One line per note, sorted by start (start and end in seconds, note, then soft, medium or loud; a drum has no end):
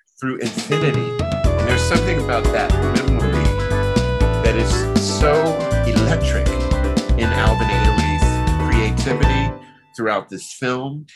0.45 snare soft
0.57 snare medium
0.72 1.23 G#4 loud
0.81 high tom medium
0.94 mid tom medium
1.19 1.48 E5 medium
1.19 floor tom medium
1.32 floor tom medium
1.43 1.64 E1 loud
1.43 1.80 B3 medium
1.43 1.80 D4 medium
1.43 1.81 E4 medium
1.43 1.81 F#4 medium
1.43 1.81 G#4 medium
1.43 1.71 D5 loud
1.43 muted clean electric guitar stroke soft
1.43 kick medium
1.43 closed hi-hat medium
1.57 1.68 F#3 medium
1.57 1.69 B3 medium
1.57 1.69 D4 medium
1.57 1.70 B4 medium
1.57 snare soft
1.69 1.89 E1 medium
1.69 1.81 F#3 medium
1.69 1.81 B3 medium
1.69 1.81 D4 medium
1.69 1.81 G#4 medium
1.69 2.23 B4 loud
1.69 closed hi-hat medium
1.82 muted clean electric guitar stroke soft
1.82 closed hi-hat medium
1.93 2.20 G#1 medium
1.93 2.30 B3 medium
1.93 2.30 D4 medium
1.93 2.31 E4 medium
1.93 2.31 F#4 medium
1.93 2.31 B4 medium
1.93 muted clean electric guitar stroke soft
1.93 snare medium
2.06 muted clean electric guitar stroke soft
2.06 closed hi-hat soft
2.19 2.45 F#1 medium
2.19 2.71 G#4 medium
2.19 closed hi-hat medium
2.32 muted clean electric guitar stroke soft
2.32 closed hi-hat medium
2.43 2.64 G#1 medium
2.43 2.71 B3 medium
2.43 2.71 D4 medium
2.43 2.72 E4 medium
2.43 2.72 F#4 medium
2.43 2.72 G#4 medium
2.43 muted clean electric guitar stroke soft
2.43 kick medium
2.43 closed hi-hat medium
2.57 muted clean electric guitar stroke soft
2.57 snare soft
2.69 2.89 F#1 medium
2.69 2.84 F#3 medium
2.69 2.82 B3 medium
2.69 2.82 D4 medium
2.69 2.81 G#4 medium
2.69 3.24 G#4 medium
2.69 kick medium
2.69 closed hi-hat medium
2.82 3.18 B3 medium
2.82 3.19 D4 medium
2.82 3.19 E4 medium
2.82 3.19 F#4 medium
2.82 2.89 G4 medium
2.82 muted clean electric guitar stroke soft
2.82 closed hi-hat medium
2.89 3.22 G#4 medium
2.95 muted clean electric guitar stroke soft
2.95 snare loud
3.08 3.18 A1 medium
3.08 muted clean electric guitar stroke soft
3.08 kick medium
3.08 closed hi-hat soft
3.20 3.30 C2 medium
3.20 3.33 F#3 medium
3.20 3.32 B3 medium
3.20 3.32 D4 medium
3.20 3.31 G#4 medium
3.20 3.36 A4 medium
3.20 closed hi-hat medium
3.32 3.43 D2 medium
3.32 3.45 F#3 soft
3.32 3.45 B3 medium
3.32 3.45 D4 medium
3.32 3.44 D4 medium
3.32 3.45 E4 medium
3.32 3.45 F#4 medium
3.32 3.44 G#4 medium
3.32 3.46 G#4 medium
3.32 4.72 B4 medium
3.32 snare soft
3.32 closed hi-hat medium
3.45 3.65 G1 medium
3.45 muted clean electric guitar stroke soft
3.45 kick medium
3.45 closed hi-hat medium
3.58 3.69 G3 medium
3.58 3.70 B3 medium
3.58 3.70 E4 medium
3.58 3.71 B4 medium
3.58 snare soft
3.70 3.90 G1 medium
3.70 3.82 G3 medium
3.70 4.07 B3 medium
3.70 3.82 B3 medium
3.70 4.07 D4 medium
3.70 4.07 E4 medium
3.70 3.82 E4 medium
3.70 4.07 G4 medium
3.70 4.07 A4 medium
3.70 3.82 A4 medium
3.70 closed hi-hat medium
3.83 muted clean electric guitar stroke soft
3.83 closed hi-hat soft
3.95 4.15 B1 medium
3.95 muted clean electric guitar stroke soft
3.95 snare loud
4.08 muted clean electric guitar stroke soft
4.08 closed hi-hat soft
4.20 4.40 A1 medium
4.20 4.47 B3 medium
4.20 4.48 D4 medium
4.20 4.48 E4 medium
4.20 4.48 G4 medium
4.20 4.48 A4 loud
4.20 kick medium
4.20 closed hi-hat medium
4.33 muted clean electric guitar stroke soft
4.33 closed hi-hat medium
4.45 4.71 B1 medium
4.45 muted clean electric guitar stroke soft
4.45 kick medium
4.45 closed hi-hat medium
4.57 4.94 B3 medium
4.57 4.94 D4 medium
4.57 4.94 E4 medium
4.57 4.95 G4 medium
4.57 4.95 A4 medium
4.57 muted clean electric guitar stroke soft
4.57 snare soft
4.70 4.96 A1 medium
4.70 4.85 G3 medium
4.70 4.84 B3 medium
4.70 4.83 E4 medium
4.70 5.25 G4 medium
4.70 4.82 A4 medium
4.70 kick medium
4.70 closed hi-hat medium
4.83 muted clean electric guitar stroke soft
4.83 closed hi-hat medium
4.96 5.21 G2 medium
4.96 muted clean electric guitar stroke soft
4.96 snare loud
5.08 5.21 B3 medium
5.08 5.20 D4 medium
5.08 5.20 E4 medium
5.08 5.20 G4 medium
5.08 5.21 A4 medium
5.08 muted clean electric guitar stroke soft
5.08 closed hi-hat soft
5.20 5.60 A1 medium
5.20 5.81 C4 medium
5.20 5.34 C4 medium
5.20 5.81 D4 medium
5.20 5.34 D4 medium
5.20 5.81 E4 medium
5.20 5.82 G4 medium
5.20 5.33 G4 medium
5.20 5.82 B4 medium
5.20 5.33 B4 medium
5.20 5.50 E5 medium
5.20 kick loud
5.20 closed hi-hat medium
5.33 5.45 C4 medium
5.33 5.45 D4 medium
5.33 5.45 G4 medium
5.33 5.45 B4 medium
5.33 snare soft
5.33 closed hi-hat medium
5.46 5.97 D5 loud
5.46 muted clean electric guitar stroke soft
5.46 closed hi-hat medium
5.59 5.70 C4 medium
5.59 5.70 D4 medium
5.59 5.71 G4 medium
5.59 5.72 C5 medium
5.59 snare soft
5.71 5.91 A1 medium
5.71 5.83 C4 medium
5.71 5.83 D4 medium
5.71 5.83 G4 medium
5.71 5.83 B4 medium
5.71 closed hi-hat medium
5.84 muted clean electric guitar stroke medium
5.84 closed hi-hat medium
5.95 6.16 A1 medium
5.95 6.32 C4 medium
5.95 6.32 D4 medium
5.95 6.32 E4 medium
5.95 6.33 G4 medium
5.95 6.33 B4 medium
5.95 6.49 D5 medium
5.95 muted clean electric guitar stroke soft
5.95 snare loud
6.08 muted clean electric guitar stroke soft
6.08 closed hi-hat soft
6.21 6.46 C2 loud
6.21 closed hi-hat medium
6.34 muted clean electric guitar stroke soft
6.34 closed hi-hat medium
6.45 6.66 B1 medium
6.45 6.73 C4 medium
6.45 6.73 D4 medium
6.45 6.73 E4 medium
6.45 6.73 G4 medium
6.45 6.74 B4 medium
6.45 6.85 C5 medium
6.45 muted clean electric guitar stroke soft
6.45 kick medium
6.45 closed hi-hat medium
6.59 muted clean electric guitar stroke soft
6.59 snare soft
6.71 6.91 C2 medium
6.71 6.86 C4 medium
6.71 6.84 D4 medium
6.71 6.84 G4 medium
6.71 6.83 B4 medium
6.71 kick medium
6.71 closed hi-hat medium
6.83 7.20 C4 medium
6.83 7.20 D4 medium
6.83 7.20 E4 medium
6.83 7.20 G4 medium
6.83 7.20 B4 medium
6.83 muted clean electric guitar stroke soft
6.83 closed hi-hat medium
6.97 muted clean electric guitar stroke soft
6.97 snare loud
7.09 7.19 B1 medium
7.09 muted clean electric guitar stroke soft
7.09 kick medium
7.09 closed hi-hat soft
7.22 7.34 E1 medium
7.22 7.35 C4 medium
7.22 7.35 D4 medium
7.22 7.34 G4 medium
7.22 7.33 B4 medium
7.22 8.94 A5 loud
7.22 closed hi-hat medium
7.33 7.44 F#1 medium
7.33 7.46 C4 medium
7.33 7.47 C4 soft
7.33 7.47 D4 medium
7.33 7.47 E4 medium
7.33 7.47 G4 medium
7.33 7.46 G4 medium
7.33 7.47 B4 medium
7.33 7.46 B4 medium
7.33 closed hi-hat medium
7.47 7.66 B1 medium
7.47 muted clean electric guitar stroke soft
7.47 kick medium
7.47 closed hi-hat medium
7.59 7.71 A3 medium
7.59 7.72 D#4 medium
7.59 7.72 F#4 medium
7.59 7.72 B4 medium
7.59 snare soft
7.59 closed hi-hat soft
7.71 7.91 B1 medium
7.71 7.84 A3 medium
7.71 8.08 B3 medium
7.71 8.08 D#4 medium
7.71 7.84 D#4 medium
7.71 8.08 F#4 medium
7.71 7.84 F#4 medium
7.71 8.08 A4 medium
7.71 8.08 B4 medium
7.71 7.83 B4 medium
7.71 closed hi-hat medium
7.85 muted clean electric guitar stroke soft
7.85 kick loud
7.85 closed hi-hat medium
7.97 8.16 D#2 medium
7.97 muted clean electric guitar stroke soft
7.97 snare medium
8.09 muted clean electric guitar stroke soft
8.21 8.42 B1 medium
8.21 8.49 B3 medium
8.21 8.49 D#4 medium
8.21 8.49 F#4 medium
8.21 8.49 A4 medium
8.21 8.50 B4 medium
8.21 8.45 D#5 medium
8.21 kick loud
8.21 closed hi-hat medium
8.34 muted clean electric guitar stroke soft
8.34 closed hi-hat medium
8.47 8.67 D#2 medium
8.47 8.70 F#5 medium
8.47 muted clean electric guitar stroke soft
8.47 kick medium
8.47 closed hi-hat medium
8.59 8.96 B3 medium
8.59 8.96 D#4 medium
8.59 8.96 F#4 medium
8.59 8.96 A4 medium
8.59 8.96 B4 medium
8.59 muted clean electric guitar stroke medium
8.59 closed hi-hat soft
8.72 9.02 B1 medium
8.72 8.87 A3 medium
8.72 8.85 D#4 medium
8.72 8.84 F#4 medium
8.72 8.83 B4 medium
8.72 8.96 A5 medium
8.72 kick medium
8.72 closed hi-hat medium
8.85 muted clean electric guitar stroke soft
8.85 closed hi-hat soft
8.97 9.21 B5 medium
8.97 muted clean electric guitar stroke soft
8.97 snare medium
9.09 9.22 B3 medium
9.09 9.23 D#4 medium
9.09 9.23 F#4 medium
9.09 9.23 A4 medium
9.09 9.21 B4 loud
9.09 muted clean electric guitar stroke soft
9.09 high tom medium
9.22 9.46 A1 medium
9.22 9.38 C4 medium
9.22 9.46 C4 medium
9.22 9.46 D4 medium
9.22 9.38 D4 medium
9.22 9.46 E4 medium
9.22 9.46 G4 medium
9.22 9.38 G4 medium
9.22 9.46 B4 medium
9.22 9.39 B4 medium
9.22 9.47 A5 medium
9.22 kick medium
9.22 crash medium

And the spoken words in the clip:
through infinity. And there's something about that memory that is so electric in Alvin Ailey's creativity throughout this film.